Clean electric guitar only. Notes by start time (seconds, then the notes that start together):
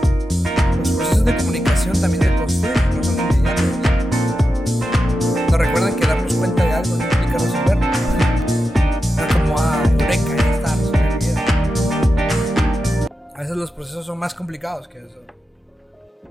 Already playing: D#4 F4 A#4
0.45 D#4 F4 A#4
1.00 D#4 F4 A#4
1.27 D#4 F4 A#4
1.54 muted clean electric guitar stroke
1.66 D#4 F4 A#4
1.94 muted clean electric guitar stroke
2.21 D#4 F4 A#4
2.63 D#4 F4 A#4
3.18 D#4 F4 A#4
3.45 D#4 F4 A#4
3.73 muted clean electric guitar stroke
3.85 D#4 F4 A#4
4.12 C4 D4 A4
4.81 C4 D4 C5
5.36 C4 D4 A4
5.63 C4 D4 A4
5.91 muted clean electric guitar stroke
6.03 C4 D4 A4
6.30 muted clean electric guitar stroke
6.57 C4 D4 A4
7.00 C4 D4 A4
7.54 C4 D4 A#4
7.81 C4 D4 A4
8.08 muted clean electric guitar stroke
8.20 C4 D4 A4
8.48 muted clean electric guitar stroke
8.75 D4 D#4 G4
9.17 D4 D#4 G4
9.72 D4 D#4 F4
9.99 D4 D#4 G4
10.27 muted clean electric guitar stroke
10.39 D4 D#4 A4
10.66 muted clean electric guitar stroke
10.93 D4 D#4 G4
11.36 D4 D#4 G4
11.90 D4 D#4 G4
12.17 D4 D#4 G4
12.45 muted clean electric guitar stroke
12.56 D4 D#4 G4 G5
12.83 D5, muted clean electric guitar stroke